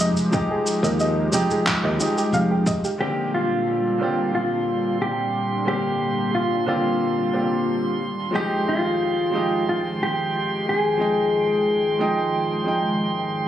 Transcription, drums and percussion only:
0.00 cabasa
0.17 cabasa
0.33 kick, cabasa
0.67 cabasa
0.84 cabasa
1.00 cabasa
1.33 cabasa
1.51 cabasa
1.66 kick, clap, cabasa
2.00 cabasa
2.18 cabasa
2.34 cabasa
2.66 kick, cabasa
2.85 cabasa

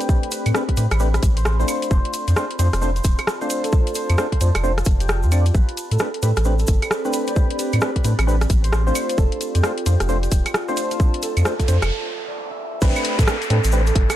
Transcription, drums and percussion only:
0.00 closed hi-hat, shaker
0.09 kick, shaker
0.23 closed hi-hat
0.31 open hi-hat, shaker
0.46 closed hi-hat, claves, shaker
0.55 cross-stick, shaker
0.69 kick, closed hi-hat
0.77 open hi-hat, shaker
0.91 cross-stick, closed hi-hat, claves, shaker
0.99 shaker
1.14 cross-stick, closed hi-hat, shaker
1.23 kick, open hi-hat, shaker
1.37 closed hi-hat, shaker
1.45 cross-stick, shaker
1.60 shaker
1.68 open hi-hat, claves, shaker
1.82 closed hi-hat, shaker
1.91 kick, shaker
2.05 closed hi-hat
2.13 open hi-hat, shaker
2.28 closed hi-hat, shaker
2.36 cross-stick, shaker
2.51 closed hi-hat
2.59 open hi-hat, shaker
2.73 cross-stick, closed hi-hat, shaker
2.82 shaker
2.96 closed hi-hat, shaker
3.04 kick, open hi-hat, shaker
3.18 cross-stick, closed hi-hat, claves, shaker
3.27 cross-stick, shaker
3.41 shaker
3.50 open hi-hat, shaker
3.64 closed hi-hat, shaker
3.72 kick, shaker
3.87 closed hi-hat, shaker
3.95 open hi-hat, shaker
4.10 closed hi-hat, claves, shaker
4.18 cross-stick, shaker
4.32 kick, closed hi-hat
4.41 open hi-hat, shaker
4.55 cross-stick, closed hi-hat, claves, shaker
4.64 shaker
4.78 cross-stick, closed hi-hat, shaker
4.85 kick, open hi-hat, shaker
5.00 closed hi-hat, shaker
5.09 cross-stick, shaker
5.23 shaker
5.32 open hi-hat, claves, shaker
5.46 closed hi-hat, shaker
5.54 kick, shaker
5.69 closed hi-hat
5.77 open hi-hat, shaker
5.91 closed hi-hat, shaker
5.99 cross-stick, shaker
6.14 closed hi-hat
6.22 open hi-hat, shaker
6.36 cross-stick, closed hi-hat, shaker
6.44 shaker
6.59 closed hi-hat, shaker
6.67 kick, open hi-hat, shaker
6.82 cross-stick, closed hi-hat, claves, shaker
6.91 cross-stick, shaker
7.05 shaker
7.13 open hi-hat, shaker
7.27 closed hi-hat, shaker
7.36 kick, shaker
7.50 closed hi-hat
7.59 open hi-hat, shaker
7.73 closed hi-hat, claves, shaker
7.81 cross-stick, shaker
7.96 kick, closed hi-hat
8.04 open hi-hat, shaker
8.19 cross-stick, closed hi-hat, claves, shaker
8.28 shaker
8.41 cross-stick, closed hi-hat, shaker
8.50 kick, open hi-hat, shaker
8.64 closed hi-hat, shaker
8.73 cross-stick, shaker
8.87 shaker
8.95 open hi-hat, claves, shaker
9.09 closed hi-hat, shaker
9.18 kick, shaker
9.32 closed hi-hat
9.41 open hi-hat, shaker
9.55 closed hi-hat, shaker
9.63 cross-stick, shaker
9.78 closed hi-hat
9.86 open hi-hat, shaker
10.00 cross-stick, closed hi-hat, shaker
10.09 shaker
10.23 closed hi-hat, shaker
10.32 kick, open hi-hat, shaker
10.46 cross-stick, closed hi-hat, claves, shaker
10.54 cross-stick, shaker
10.68 shaker
10.77 open hi-hat, shaker
10.91 closed hi-hat, shaker
11.00 kick, shaker
11.14 closed hi-hat
11.22 open hi-hat, shaker
11.37 closed hi-hat, claves, shaker
11.45 cross-stick, shaker
11.59 kick, closed hi-hat, shaker
11.68 open hi-hat, shaker
11.82 cross-stick, closed hi-hat, claves, shaker
12.81 kick, crash, shaker
12.96 closed hi-hat, claves, shaker
13.05 open hi-hat
13.19 kick, closed hi-hat, shaker
13.27 cross-stick, shaker
13.42 closed hi-hat, shaker
13.50 open hi-hat
13.64 closed hi-hat, shaker
13.72 shaker
13.87 closed hi-hat, shaker
13.95 kick, open hi-hat
14.10 cross-stick, closed hi-hat, claves, shaker

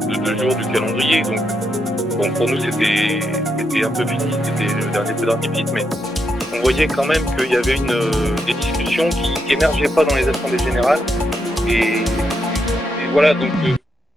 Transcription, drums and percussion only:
0.01 shaker
0.14 shaker
0.26 shaker
0.38 shaker
0.51 shaker
0.63 shaker
0.75 shaker
0.88 shaker
1.00 shaker
1.12 shaker
1.24 shaker
1.37 shaker
1.49 shaker
1.61 shaker
1.74 shaker
1.86 shaker
1.98 shaker
2.11 shaker
2.23 shaker
2.35 shaker
2.47 shaker
2.60 shaker
2.72 shaker
2.85 shaker
2.97 shaker
3.09 shaker
3.21 shaker
3.34 shaker
3.46 shaker
3.58 shaker
3.70 shaker
3.83 shaker
3.95 shaker
4.07 shaker
4.20 shaker
4.32 shaker
4.44 shaker
4.57 shaker
4.69 shaker
4.81 shaker
4.93 shaker
5.06 shaker
5.18 shaker
5.30 shaker
5.42 shaker
5.55 shaker
5.67 shaker
5.79 shaker
5.91 kick, tambourine, shaker
6.03 snare, low woodblock, shaker
6.16 open hi-hat, tambourine, shaker
6.28 low woodblock, shaker
6.41 finger snap, kick, snare, tambourine, shaker
6.53 snare, shaker
6.64 open hi-hat, tambourine, low woodblock, shaker
6.78 shaker
6.90 kick, tambourine, low woodblock, shaker
7.02 closed hi-hat, shaker
7.14 open hi-hat, tambourine, shaker
7.27 closed hi-hat, low woodblock, shaker
7.39 finger snap, kick, snare, tambourine, shaker
7.51 snare, low woodblock, shaker
7.64 open hi-hat, tambourine, shaker
7.76 closed hi-hat, shaker
7.88 kick, tambourine, low woodblock, shaker
8.01 snare, shaker
8.13 open hi-hat, tambourine, low woodblock, shaker
8.25 shaker
8.37 finger snap, kick, snare, tambourine, shaker
8.50 snare, low woodblock, shaker
8.62 open hi-hat, tambourine, shaker
8.74 closed hi-hat, open hi-hat, low woodblock, shaker
8.86 kick, tambourine, shaker
8.99 shaker
9.11 open hi-hat, tambourine, low woodblock, shaker
9.24 snare, shaker
9.36 finger snap, kick, snare, tambourine, low woodblock, shaker
9.48 shaker
9.60 open hi-hat, shaker
9.73 closed hi-hat, low woodblock, shaker
9.85 kick, tambourine, shaker
9.97 snare, low woodblock, shaker
10.10 open hi-hat, tambourine, shaker
10.22 shaker
10.34 finger snap, kick, snare, tambourine, low woodblock, shaker
10.46 snare, shaker
10.58 open hi-hat, tambourine, low woodblock, shaker
10.71 shaker
10.83 kick, tambourine, shaker
10.96 closed hi-hat, low woodblock, shaker
11.08 open hi-hat, tambourine, shaker
11.20 closed hi-hat, low woodblock, shaker
11.32 finger snap, kick, snare, tambourine, shaker
11.45 snare, shaker
11.56 open hi-hat, tambourine, low woodblock, shaker
11.69 closed hi-hat, shaker
11.82 kick, tambourine, low woodblock, shaker
11.94 snare, shaker
12.06 open hi-hat, tambourine, shaker
12.19 low woodblock, shaker
12.30 finger snap, kick, snare, tambourine, shaker
12.42 snare, low woodblock, shaker
12.55 open hi-hat, shaker
12.68 open hi-hat, shaker
13.42 high tom
13.54 mid tom
13.66 mid tom

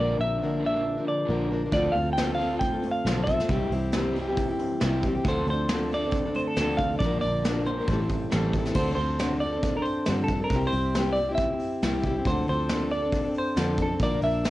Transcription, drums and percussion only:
1.72 kick, open hi-hat
1.94 open hi-hat
2.17 snare, open hi-hat
2.39 open hi-hat
2.61 kick, open hi-hat
2.83 open hi-hat
3.06 snare, open hi-hat
3.27 kick, open hi-hat
3.40 snare
3.48 kick, open hi-hat
3.71 open hi-hat
3.92 snare, open hi-hat
4.15 open hi-hat
4.36 kick, open hi-hat
4.59 open hi-hat
4.80 snare, open hi-hat
5.03 kick
5.24 kick, open hi-hat
5.47 open hi-hat
5.68 snare, open hi-hat
5.91 open hi-hat
6.11 kick, open hi-hat
6.34 open hi-hat
6.56 snare, open hi-hat
6.79 kick
7.00 kick, open hi-hat
7.22 open hi-hat
7.44 snare, open hi-hat
7.66 open hi-hat
7.87 kick, open hi-hat
8.10 kick, open hi-hat
8.31 snare, open hi-hat
8.53 kick, open hi-hat
8.65 snare
8.74 kick, crash
8.98 open hi-hat
9.19 snare, open hi-hat
9.40 open hi-hat
9.63 kick, open hi-hat
9.85 open hi-hat
10.05 snare, open hi-hat
10.28 kick, open hi-hat
10.50 kick, open hi-hat
10.72 open hi-hat
10.94 snare, open hi-hat
11.16 open hi-hat
11.37 kick, open hi-hat
11.60 open hi-hat
11.82 snare, open hi-hat
12.03 kick, open hi-hat
12.25 kick, open hi-hat
12.47 open hi-hat
12.68 snare, open hi-hat
12.91 open hi-hat
13.12 kick, open hi-hat
13.34 open hi-hat
13.56 snare, open hi-hat
13.78 kick, open hi-hat
13.99 kick, open hi-hat
14.21 open hi-hat
14.44 snare, open hi-hat

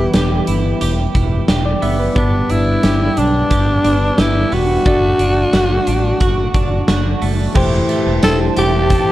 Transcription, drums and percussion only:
0.13 snare, closed hi-hat
0.47 closed hi-hat
0.81 closed hi-hat
1.15 kick, closed hi-hat
1.48 snare, closed hi-hat
1.82 open hi-hat
2.16 kick, closed hi-hat
2.50 closed hi-hat
2.83 snare, closed hi-hat
3.17 closed hi-hat
3.51 kick, closed hi-hat
3.85 closed hi-hat
4.18 snare, closed hi-hat
4.52 open hi-hat
4.86 kick, closed hi-hat
5.19 closed hi-hat
5.53 snare, closed hi-hat
5.87 closed hi-hat
6.20 kick, closed hi-hat
6.54 kick, closed hi-hat
6.88 snare, closed hi-hat
7.22 open hi-hat
7.55 kick, crash
7.89 closed hi-hat
8.23 snare, closed hi-hat, tambourine
8.56 closed hi-hat
8.90 kick, closed hi-hat

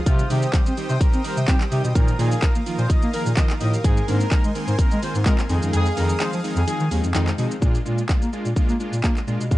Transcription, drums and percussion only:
0.06 kick, closed hi-hat, shaker
0.19 shaker
0.30 open hi-hat, shaker
0.42 shaker
0.53 kick, clap, closed hi-hat, shaker
0.66 shaker
0.77 open hi-hat, shaker
0.89 shaker
1.01 kick, closed hi-hat, shaker
1.13 shaker
1.24 open hi-hat, shaker
1.37 shaker
1.48 kick, clap, closed hi-hat, shaker
1.61 clap, shaker
1.72 open hi-hat, shaker
1.85 shaker
1.95 kick, closed hi-hat, shaker
2.08 shaker
2.19 open hi-hat, shaker
2.31 shaker
2.42 kick, clap, closed hi-hat, shaker
2.55 shaker
2.66 open hi-hat, shaker
2.78 shaker
2.90 kick, closed hi-hat, shaker
3.02 shaker
3.13 open hi-hat, shaker
3.26 shaker
3.37 kick, clap, closed hi-hat, shaker
3.50 clap, shaker
3.61 open hi-hat, shaker
3.74 shaker
3.84 kick, closed hi-hat, shaker
3.97 shaker
4.08 open hi-hat, shaker
4.21 shaker
4.31 kick, clap, closed hi-hat, shaker
4.44 shaker
4.55 open hi-hat, shaker
4.68 shaker
4.79 kick, closed hi-hat, shaker
4.91 shaker
5.03 open hi-hat, shaker
5.15 shaker
5.26 kick, clap, closed hi-hat, shaker
5.39 clap, shaker
5.49 open hi-hat, shaker
5.62 shaker
5.73 closed hi-hat, shaker
5.86 shaker
5.97 open hi-hat, shaker
6.09 shaker
6.20 clap, closed hi-hat, shaker
6.33 shaker
6.44 open hi-hat, shaker
6.56 shaker
6.68 closed hi-hat, shaker
6.80 shaker
6.91 open hi-hat, shaker
7.04 shaker
7.15 clap, closed hi-hat, shaker
7.27 clap, shaker
7.38 open hi-hat, shaker
7.51 shaker
7.62 kick, shaker
7.75 shaker
7.86 shaker
7.98 shaker
8.09 kick, clap, shaker
8.22 shaker
8.33 shaker
8.45 shaker
8.56 kick, shaker
8.69 shaker
8.80 shaker
8.93 shaker
9.04 kick, clap, shaker
9.17 clap, shaker
9.28 shaker
9.41 shaker
9.51 kick, shaker

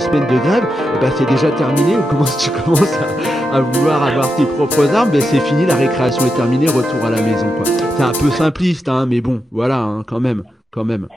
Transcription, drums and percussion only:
1.77 shaker
2.26 shaker
2.75 shaker
3.08 shaker
3.24 shaker
3.74 shaker
4.23 shaker
4.71 shaker
5.04 shaker
5.20 shaker
5.70 shaker
6.20 shaker
6.67 shaker
7.01 shaker
7.17 shaker
7.65 shaker
7.73 shaker
7.91 shaker
7.99 shaker
8.14 shaker
8.39 shaker

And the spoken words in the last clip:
semaines de grève, eh ben, c'est déjà terminé, ou comment tu commences à, à vouloir avoir tes propres armes, ben, c'est fini, la récréation est terminée, retour à la maison, quoi. C'est un peu simpliste, hein, mais bon, voilà, hein, quand même, quand même.